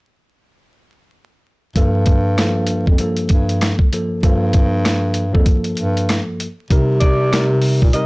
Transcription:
1.75 G2 F3 A#3 A4, kick, closed hi-hat
2.06 kick, closed hi-hat
2.37 G2 F3 A#3 A4, cross-stick, snare, closed hi-hat
2.67 closed hi-hat
2.87 F2, kick
2.98 G2 F3 A#3 A4, closed hi-hat
3.17 closed hi-hat
3.29 G2, kick, closed hi-hat
3.49 closed hi-hat
3.61 cross-stick, snare, closed hi-hat
3.79 kick
3.92 G2 F3 A#3 A4, closed hi-hat
4.22 G2 F3 A#3 A4, kick, closed hi-hat
4.53 kick, closed hi-hat
4.85 cross-stick, snare, closed hi-hat
5.14 closed hi-hat
5.32 F2 G2 F3 A#3 A4, kick
5.46 kick, closed hi-hat
5.64 closed hi-hat
5.77 G2, closed hi-hat
5.97 closed hi-hat
6.09 cross-stick, snare, closed hi-hat
6.40 closed hi-hat
6.70 C3 G3 D#4 A#4, kick, closed hi-hat
7.00 D5, kick, closed hi-hat
7.31 C3 G3 D#4 A#4, cross-stick, snare, closed hi-hat
7.61 open hi-hat
7.82 A#2, kick
7.93 C3 G3 D#4 A#4 D#5, closed hi-hat

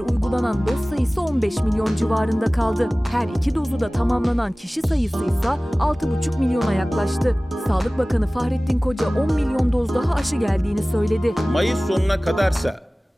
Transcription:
Already playing: G#3
0.08 D#2 D#4 F4, kick, closed hi-hat
0.23 G#3 C4 D#4 F4, closed hi-hat
0.38 closed hi-hat
0.53 C2, closed hi-hat
0.68 clap, closed hi-hat
0.83 closed hi-hat
0.97 D#2, kick, closed hi-hat
1.12 closed hi-hat
1.27 closed hi-hat
1.42 closed hi-hat
1.57 D#2 G#3 C4 D#4 G#4, kick, closed hi-hat
1.72 closed hi-hat
1.87 D#2, clap, closed hi-hat
2.01 G#3 C4 D#4 G#4, closed hi-hat
2.17 closed hi-hat
2.32 closed hi-hat
2.46 D#2 D#3 A#3 C4 D4 G#4, kick, closed hi-hat
2.61 G#3 A#3 D4 F4, closed hi-hat
2.76 closed hi-hat
2.91 F2, kick, closed hi-hat
3.06 clap, closed hi-hat
3.21 closed hi-hat
3.35 D#2, kick, closed hi-hat
3.50 closed hi-hat
3.65 closed hi-hat
3.79 closed hi-hat
3.94 D#2 G#3 A#3 D4 F4, kick, closed hi-hat
4.09 closed hi-hat
4.24 kick, snare
4.84 D#2 D#3 D#4 F4 A#4 G5, kick, closed hi-hat, crash
5.13 G3 A#3 D#4 F4 G4, closed hi-hat
5.28 D#2, kick
5.43 clap, closed hi-hat
5.73 D#2, kick, closed hi-hat
6.02 D#2, closed hi-hat
6.32 closed hi-hat
6.62 D#2 G3 A#3 D#4 F4 G4, clap, closed hi-hat
6.91 D#2 G#3 C4 D#4 G4 G#4, open hi-hat
7.21 kick, closed hi-hat
7.51 G#3 C4 D#4 G4 G#4, closed hi-hat
7.66 D#2, kick
7.81 clap, closed hi-hat
8.10 D#2, kick, closed hi-hat
8.40 D#2, closed hi-hat
8.70 kick, closed hi-hat
8.99 D#2 G#3 C4 D#4 G4 G#4, clap, closed hi-hat
9.29 G#3 C4 D#4 G4 A#4, kick, open hi-hat
9.59 D#2 D#4 F4, kick, closed hi-hat
9.89 G#3 C4 D#4 F4 G#4, closed hi-hat
10.04 D#2, kick
10.18 clap, closed hi-hat
10.48 D#2, kick, closed hi-hat
10.78 D#2, closed hi-hat
11.07 closed hi-hat
11.37 D#2 G#3 C4 D#4 F4 G#4, clap, closed hi-hat
11.67 G#3 C4 D#4 F4 G#4, open hi-hat
11.97 D#2 D#3 A#3 C4 D4 G#4, kick, closed hi-hat
12.26 G#3 A#3 D4 F4 G#4, closed hi-hat
12.41 D#2, kick
12.56 clap, closed hi-hat

